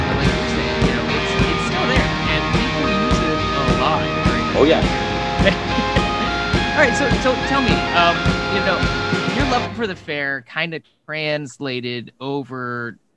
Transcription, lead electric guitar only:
1.09 C5 F5
1.39 C5 F5
1.72 C5 F5
1.98 A#4 D#5
2.29 A#4 D#5
2.58 A#4 D#5
2.84 D#5
5.72 C5
5.99 D#5
6.28 F5
6.57 G#5
7.43 A#5
7.56 G#5
7.72 F5
7.87 A#5
7.99 G#5
8.16 F5
8.31 F5

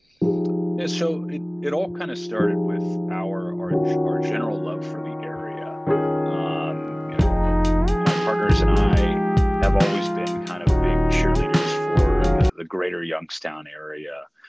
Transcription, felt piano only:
0.21 F3 D#4 G4 G#4
2.39 F3 D#4 G4 G#4
3.70 D#3 C#4 F4
3.74 F#4
5.86 D#3 C#4 F4 G#4
7.19 F3 D#4 G#4 G5
8.49 F3 D#4 G4 G#4
8.72 F3 G#3 D#4 G4
10.66 D#3 C#4 F4 F#4
11.95 D#3 C#4 F4 F#4
12.19 D#3 F#3 C#4 F5

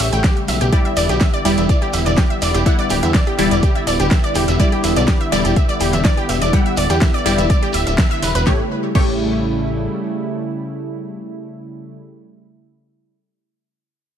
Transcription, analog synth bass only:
0.00 A1
0.12 A1
0.48 B1
0.61 B1
0.97 E1
1.09 B1
1.45 E1
1.58 E1
1.93 E1
2.06 E1
2.42 E1
2.54 E1
2.90 D1
3.03 E2
3.39 E1
3.51 E1
3.87 D1
4.00 D1
4.35 E1
4.48 E1
4.84 E1
4.96 B1
5.32 E1
5.45 E1
5.81 E1
5.93 E1
6.29 E1
6.42 E1
6.77 D1
6.90 E2
7.26 E1
7.38 E1
7.74 D1
7.87 D1
8.22 E1
8.35 E1
8.47 A1
8.95 A1

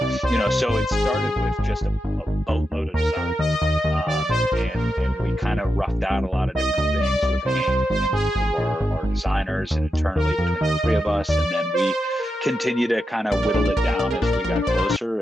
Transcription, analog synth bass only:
0.01 C2
0.23 C2
0.46 C2
0.69 G#1
0.91 G#1
1.14 G#1
1.36 A#1
1.59 G#1
1.81 G#1
2.04 G#1
2.26 G#1
2.49 D#2
2.72 D#2
2.94 D#2
3.17 F2
3.39 D#2
3.62 D#2
3.84 D#2
4.07 D#2
4.29 A#1
4.52 A#1
4.75 A#1
4.97 C2
5.20 A#1
5.42 A#1
5.65 A#1
5.87 A#1
6.10 C2
6.32 C2
6.55 C2
6.78 D2
7.00 C2
7.23 C2
7.45 C2
7.68 C2
7.90 G#1
8.13 G#1
8.35 G#1
8.58 A#1
8.81 G#1
9.03 G#1
9.26 G#1
9.48 G#1
9.71 D#2
9.93 D#2
10.16 D#2
10.38 F2
10.61 D#2
10.84 D#2
11.06 D#2
11.29 D#2
13.32 A#1
13.54 A#1
13.77 A#1
13.99 C2
14.22 A#1
14.44 A#1
14.67 A#1
14.90 A#1

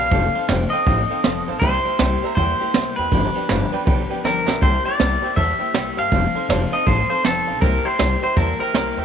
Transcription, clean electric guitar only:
Already playing: F5
0.70 D#5
1.59 C5
2.35 C5
2.96 B4
4.25 A#4
4.62 C5
4.86 D5
5.36 E5
5.99 F5
6.73 D#5
6.87 C5
7.10 C5
7.25 A4
7.61 A#4
7.85 C5
8.23 C5
8.37 A#4
8.60 A#4

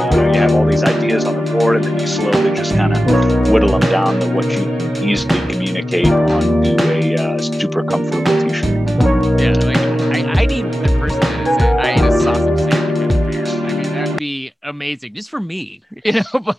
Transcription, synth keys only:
Already playing: A#4 B4 C#5 F#5 G#5 A#5
0.00 F#4 D#5
0.11 D#3 A#3 F4
0.16 G4 D5
3.05 B2 B3 D#4
3.11 A#4 C#5
6.03 D#3 A#3
6.08 F4 G4 D5
8.98 B2 B3 D#4
9.03 A#4 C#5
11.10 C#5 A#5
11.46 B4 G#5
11.61 A#4 F#5
11.83 F#4 D#5
11.95 D#3 A#3 F4
12.01 G4 D5

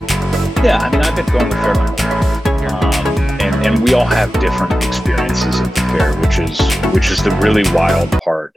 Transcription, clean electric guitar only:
0.22 muted clean electric guitar stroke
0.33 E4 A4 C#5 E5
0.45 muted clean electric guitar stroke
0.56 E4 G#4 C#5 E5
0.80 muted clean electric guitar stroke
0.93 E4 G#4 C#5 E5
1.04 muted clean electric guitar stroke
1.16 muted clean electric guitar stroke
1.40 muted clean electric guitar stroke
1.51 muted clean electric guitar stroke
1.63 E4 G#4 C#5 E5
1.74 E4 G#4 C#5 E5
1.87 muted clean electric guitar stroke
1.98 muted clean electric guitar stroke
2.11 E4 G#4 C#5 E5
2.22 E4 G#4 C#5 E5
2.34 muted clean electric guitar stroke
2.45 E4 G#4 C#5 E5
2.69 muted clean electric guitar stroke
2.81 E4 G#4 C#5 E5
2.92 muted clean electric guitar stroke
3.05 muted clean electric guitar stroke
3.29 muted clean electric guitar stroke
3.40 muted clean electric guitar stroke
3.52 E4 G#4 C#5 E5
3.63 E4 G#4 C#5 E5
3.76 muted clean electric guitar stroke
4.00 muted clean electric guitar stroke
4.11 E4 G#4 C#5 E5
4.23 muted clean electric guitar stroke
4.34 B3 F#4 A4 D#5
4.58 muted clean electric guitar stroke
4.70 B3 F#4 A4 D#5
4.82 muted clean electric guitar stroke
4.94 muted clean electric guitar stroke
5.18 muted clean electric guitar stroke
5.29 muted clean electric guitar stroke
5.41 B3 F#4 A4 D#5
5.52 B3 F#4 A4 D#5
5.65 muted clean electric guitar stroke
5.88 muted clean electric guitar stroke
6.00 C#4 F#4 A4 E5
6.12 muted clean electric guitar stroke
6.23 C#4 F#4 A4 E5
6.47 muted clean electric guitar stroke
6.59 C#4 F#4 A4 E5
6.71 muted clean electric guitar stroke
6.83 muted clean electric guitar stroke
7.07 muted clean electric guitar stroke
7.18 muted clean electric guitar stroke
7.30 C#4 F#4 A4 E5
7.41 C#4 F#4 A4 E5
7.54 muted clean electric guitar stroke
7.77 muted clean electric guitar stroke
7.88 C#4 F#4 A4 E5
8.01 muted clean electric guitar stroke
8.12 D#4 F#4 B4 D#5

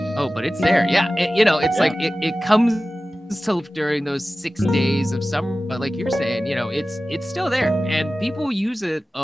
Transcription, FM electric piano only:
Already playing: G#2 F#3 A#3 B3 D#4
0.59 F#3 C#4
0.66 F3 A#4
4.59 G#2 F#3
4.65 B3 A#4
7.61 G#2 F#3 B3
7.66 A#4

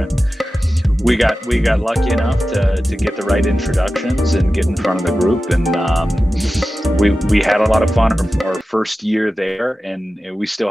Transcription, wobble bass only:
0.10 G1
0.62 D#2
0.85 A#1
1.21 A#1
1.51 A#1
2.10 D2
2.32 A#2
2.55 F2
2.62 C2
2.99 C2
3.29 C2
3.66 G1
4.18 D#2
4.40 D2
4.77 D2
5.07 D2
5.88 D2
5.96 D1
6.18 C2
6.55 C2
6.85 C2
7.21 G1
7.74 D#2
7.96 A#1
8.32 A#1

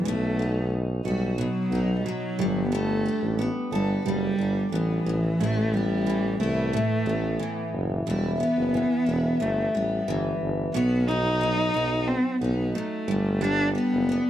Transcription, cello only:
0.06 A3
1.05 G3
1.39 F#3
1.99 G3
2.06 F#3
2.65 B3
2.73 A3
3.72 G3
4.06 G3
4.73 E3
5.40 A3
5.74 G3
6.40 A3
8.08 G3
8.41 B3
9.41 A3
9.76 G3
10.74 B3
11.07 D#4
12.08 C4
12.41 B3
12.74 A3
13.42 D4
13.74 B3

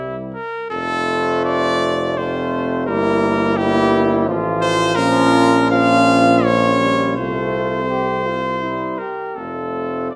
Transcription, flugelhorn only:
Already playing: E4
0.71 F4
2.17 F4
2.87 E4
3.57 E4
4.29 F4
5.00 F4
5.73 F4
6.44 F4
7.19 F4
7.89 G4
8.26 F4
8.61 E4
9.00 G4
9.39 F4

